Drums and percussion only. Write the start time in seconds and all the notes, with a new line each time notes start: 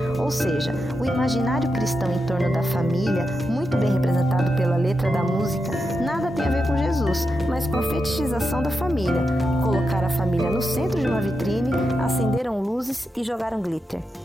0.06 kendang low
0.23 kendang slap
0.40 kendang slap, kendang high, kendang low
0.74 kendang slap, kendang high
0.91 kendang slap
1.07 kendang high, kendang low
1.73 kendang slap, kendang high
2.05 kendang slap, kendang high
2.23 kendang slap
2.40 kendang low
2.56 kendang slap
2.73 kendang low
2.90 kendang slap
3.06 kendang slap, kendang low
3.40 kendang slap
3.56 kendang slap
3.72 kendang low
4.06 kendang slap
4.39 kendang slap, kendang high
4.73 kendang slap
4.89 kendang slap
5.06 kendang low
5.23 kendang slap
5.39 kendang low
5.56 kendang slap
5.73 kendang slap, kendang high, kendang low
5.89 kendang slap
6.06 kendang slap, kendang high
6.22 kendang slap
6.38 kendang high, kendang low
7.07 kendang slap, kendang high
7.40 kendang slap, kendang high
7.57 kendang slap
7.73 kendang low
7.90 kendang slap
8.07 kendang low
8.23 kendang slap
8.40 kendang slap, kendang low
8.73 kendang slap
8.89 kendang slap
9.05 kendang low
9.73 kendang slap, kendang high
10.06 kendang slap
10.24 kendang slap
10.40 kendang low
10.57 kendang slap
10.74 kendang low
10.90 kendang slap
11.07 kendang slap, kendang high, kendang low
11.41 kendang slap, kendang high
11.74 kendang high, kendang low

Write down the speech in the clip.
Ou seja, o imaginário cristão em torno da família, muito bem representado pela letra da música, nada tem a ver com Jesus, mas com a fetichização da família. Colocar a família no centro de uma vitrine, acenderam luzes e jogaram glitter.